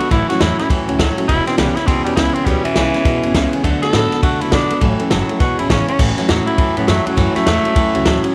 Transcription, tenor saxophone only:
0, 0, Header, 1, 2, 480
1, 0, Start_track
1, 0, Key_signature, 3, "major"
1, 0, Tempo, 294118
1, 183, Time_signature, 4, 2, 24, 8
1, 13612, End_track
2, 0, Start_track
2, 0, Title_t, "Tenor saxophone"
2, 0, Program_c, 0, 66
2, 190, Note_on_c, 0, 64, 101
2, 469, Note_off_c, 0, 64, 0
2, 479, Note_on_c, 0, 66, 103
2, 665, Note_on_c, 0, 64, 98
2, 690, Note_off_c, 0, 66, 0
2, 949, Note_off_c, 0, 64, 0
2, 959, Note_on_c, 0, 64, 104
2, 1134, Note_off_c, 0, 64, 0
2, 2086, Note_on_c, 0, 64, 120
2, 2387, Note_off_c, 0, 64, 0
2, 2394, Note_on_c, 0, 60, 93
2, 2566, Note_off_c, 0, 60, 0
2, 2575, Note_on_c, 0, 55, 99
2, 2873, Note_on_c, 0, 64, 100
2, 2897, Note_off_c, 0, 55, 0
2, 3045, Note_on_c, 0, 60, 97
2, 3070, Note_off_c, 0, 64, 0
2, 3330, Note_off_c, 0, 60, 0
2, 3340, Note_on_c, 0, 55, 95
2, 3512, Note_off_c, 0, 55, 0
2, 3521, Note_on_c, 0, 64, 114
2, 3817, Note_on_c, 0, 60, 100
2, 3842, Note_off_c, 0, 64, 0
2, 4004, Note_on_c, 0, 55, 101
2, 4029, Note_off_c, 0, 60, 0
2, 4301, Note_off_c, 0, 55, 0
2, 4311, Note_on_c, 0, 52, 127
2, 5715, Note_off_c, 0, 52, 0
2, 6235, Note_on_c, 0, 69, 120
2, 6879, Note_off_c, 0, 69, 0
2, 6904, Note_on_c, 0, 66, 96
2, 7192, Note_on_c, 0, 64, 86
2, 7217, Note_off_c, 0, 66, 0
2, 7371, Note_off_c, 0, 64, 0
2, 7390, Note_on_c, 0, 62, 108
2, 7853, Note_off_c, 0, 62, 0
2, 8823, Note_on_c, 0, 66, 92
2, 9117, Note_off_c, 0, 66, 0
2, 9126, Note_on_c, 0, 64, 85
2, 9299, Note_off_c, 0, 64, 0
2, 9310, Note_on_c, 0, 61, 93
2, 9595, Note_off_c, 0, 61, 0
2, 9604, Note_on_c, 0, 61, 96
2, 9778, Note_off_c, 0, 61, 0
2, 10551, Note_on_c, 0, 64, 95
2, 11024, Note_off_c, 0, 64, 0
2, 11052, Note_on_c, 0, 59, 84
2, 11219, Note_on_c, 0, 57, 95
2, 11244, Note_off_c, 0, 59, 0
2, 11527, Note_on_c, 0, 54, 88
2, 11551, Note_off_c, 0, 57, 0
2, 11992, Note_off_c, 0, 54, 0
2, 12007, Note_on_c, 0, 57, 116
2, 13402, Note_off_c, 0, 57, 0
2, 13612, End_track
0, 0, End_of_file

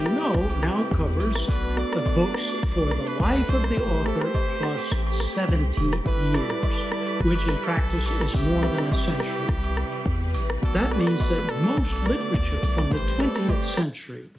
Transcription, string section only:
0, 0, Header, 1, 2, 480
1, 0, Start_track
1, 0, Tempo, 571429
1, 1249, Time_signature, 4, 2, 24, 8
1, 11617, End_track
2, 0, Start_track
2, 0, Title_t, "String section"
2, 0, Program_c, 0, 48
2, 0, Note_on_c, 0, 48, 82
2, 0, Note_on_c, 0, 55, 79
2, 0, Note_on_c, 0, 64, 76
2, 0, Note_on_c, 0, 71, 72
2, 1214, Note_off_c, 0, 55, 0
2, 1215, Note_off_c, 0, 64, 0
2, 1230, Note_off_c, 0, 48, 0
2, 1250, Note_on_c, 0, 57, 81
2, 1250, Note_on_c, 0, 62, 86
2, 3136, Note_off_c, 0, 71, 0
2, 3150, Note_off_c, 0, 62, 0
2, 3169, Note_on_c, 0, 60, 74
2, 3170, Note_on_c, 0, 67, 88
2, 5056, Note_off_c, 0, 57, 0
2, 5070, Note_off_c, 0, 60, 0
2, 5070, Note_off_c, 0, 67, 0
2, 5089, Note_on_c, 0, 71, 87
2, 5090, Note_on_c, 0, 55, 81
2, 5090, Note_on_c, 0, 64, 76
2, 5090, Note_on_c, 0, 69, 75
2, 6990, Note_off_c, 0, 64, 0
2, 6990, Note_off_c, 0, 69, 0
2, 6990, Note_off_c, 0, 71, 0
2, 7010, Note_on_c, 0, 48, 81
2, 7010, Note_on_c, 0, 64, 88
2, 7010, Note_on_c, 0, 71, 74
2, 8896, Note_off_c, 0, 55, 0
2, 8910, Note_off_c, 0, 48, 0
2, 8910, Note_off_c, 0, 64, 0
2, 8931, Note_on_c, 0, 50, 82
2, 8931, Note_on_c, 0, 57, 79
2, 10816, Note_off_c, 0, 71, 0
2, 10831, Note_off_c, 0, 50, 0
2, 10851, Note_on_c, 0, 55, 81
2, 10852, Note_on_c, 0, 60, 92
2, 11617, Note_off_c, 0, 55, 0
2, 11617, Note_off_c, 0, 57, 0
2, 11617, Note_off_c, 0, 60, 0
2, 11617, End_track
0, 0, End_of_file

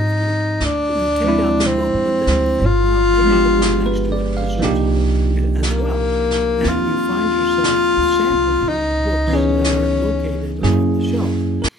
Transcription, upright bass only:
0, 0, Header, 1, 2, 480
1, 0, Start_track
1, 0, Key_signature, -3, "minor"
1, 0, Tempo, 1003344
1, 288, Time_signature, 4, 2, 24, 8
1, 5591, End_track
2, 0, Start_track
2, 0, Title_t, "Upright bass"
2, 0, Program_c, 0, 32
2, 0, Note_on_c, 0, 44, 77
2, 270, Note_off_c, 0, 44, 0
2, 287, Note_on_c, 0, 38, 74
2, 906, Note_off_c, 0, 38, 0
2, 926, Note_on_c, 0, 41, 53
2, 1075, Note_off_c, 0, 41, 0
2, 1084, Note_on_c, 0, 38, 58
2, 1234, Note_off_c, 0, 38, 0
2, 1242, Note_on_c, 0, 31, 69
2, 2193, Note_off_c, 0, 31, 0
2, 2210, Note_on_c, 0, 36, 72
2, 3158, Note_off_c, 0, 36, 0
2, 3178, Note_on_c, 0, 39, 64
2, 3798, Note_off_c, 0, 39, 0
2, 3812, Note_on_c, 0, 38, 54
2, 3963, Note_off_c, 0, 38, 0
2, 3971, Note_on_c, 0, 36, 54
2, 4119, Note_off_c, 0, 36, 0
2, 4122, Note_on_c, 0, 37, 74
2, 5065, Note_off_c, 0, 37, 0
2, 5087, Note_on_c, 0, 42, 73
2, 5546, Note_off_c, 0, 42, 0
2, 5568, Note_on_c, 0, 42, 64
2, 5591, Note_off_c, 0, 42, 0
2, 5591, End_track
0, 0, End_of_file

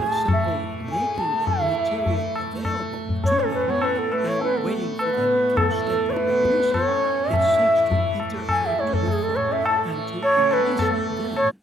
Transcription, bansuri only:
0, 0, Header, 1, 2, 480
1, 0, Start_track
1, 0, Tempo, 587659
1, 1210, Time_signature, 5, 2, 24, 8
1, 5040, Tempo, 577478
1, 9482, End_track
2, 0, Start_track
2, 0, Title_t, "Bansuri"
2, 0, Program_c, 0, 73
2, 19, Note_on_c, 0, 81, 92
2, 252, Note_off_c, 0, 81, 0
2, 268, Note_on_c, 0, 76, 77
2, 481, Note_off_c, 0, 76, 0
2, 747, Note_on_c, 0, 80, 87
2, 971, Note_on_c, 0, 81, 100
2, 983, Note_off_c, 0, 80, 0
2, 1205, Note_off_c, 0, 81, 0
2, 1210, Note_on_c, 0, 76, 93
2, 1900, Note_off_c, 0, 76, 0
2, 2656, Note_on_c, 0, 73, 109
2, 2774, Note_on_c, 0, 69, 93
2, 2786, Note_off_c, 0, 73, 0
2, 2888, Note_off_c, 0, 69, 0
2, 2893, Note_on_c, 0, 71, 89
2, 3020, Note_on_c, 0, 73, 102
2, 3033, Note_off_c, 0, 71, 0
2, 3137, Note_on_c, 0, 71, 98
2, 3149, Note_off_c, 0, 73, 0
2, 3254, Note_on_c, 0, 69, 83
2, 3266, Note_off_c, 0, 71, 0
2, 3370, Note_on_c, 0, 71, 89
2, 3382, Note_off_c, 0, 69, 0
2, 3494, Note_on_c, 0, 73, 91
2, 3506, Note_off_c, 0, 71, 0
2, 3612, Note_off_c, 0, 73, 0
2, 3621, Note_on_c, 0, 71, 97
2, 3734, Note_on_c, 0, 69, 76
2, 3746, Note_off_c, 0, 71, 0
2, 3852, Note_off_c, 0, 69, 0
2, 4088, Note_on_c, 0, 71, 93
2, 4549, Note_on_c, 0, 69, 88
2, 4561, Note_off_c, 0, 71, 0
2, 4980, Note_on_c, 0, 73, 74
2, 4993, Note_off_c, 0, 69, 0
2, 5004, Note_on_c, 0, 71, 95
2, 5016, Note_off_c, 0, 73, 0
2, 5497, Note_on_c, 0, 73, 108
2, 5510, Note_off_c, 0, 71, 0
2, 5978, Note_on_c, 0, 76, 122
2, 5991, Note_off_c, 0, 73, 0
2, 6715, Note_off_c, 0, 76, 0
2, 6979, Note_on_c, 0, 80, 95
2, 7109, Note_on_c, 0, 76, 86
2, 7121, Note_off_c, 0, 80, 0
2, 7223, Note_on_c, 0, 73, 85
2, 7236, Note_off_c, 0, 76, 0
2, 7339, Note_on_c, 0, 69, 90
2, 7351, Note_off_c, 0, 73, 0
2, 7460, Note_on_c, 0, 68, 94
2, 7472, Note_off_c, 0, 69, 0
2, 7582, Note_on_c, 0, 69, 103
2, 7595, Note_off_c, 0, 68, 0
2, 7689, Note_on_c, 0, 73, 89
2, 7701, Note_off_c, 0, 69, 0
2, 7827, Note_on_c, 0, 76, 99
2, 7840, Note_off_c, 0, 73, 0
2, 7939, Note_on_c, 0, 81, 95
2, 7951, Note_off_c, 0, 76, 0
2, 8053, Note_off_c, 0, 81, 0
2, 8415, Note_on_c, 0, 73, 123
2, 8663, Note_on_c, 0, 71, 105
2, 8675, Note_off_c, 0, 73, 0
2, 8893, Note_off_c, 0, 71, 0
2, 8897, Note_on_c, 0, 69, 89
2, 9112, Note_off_c, 0, 69, 0
2, 9359, Note_on_c, 0, 73, 112
2, 9482, Note_off_c, 0, 73, 0
2, 9482, End_track
0, 0, End_of_file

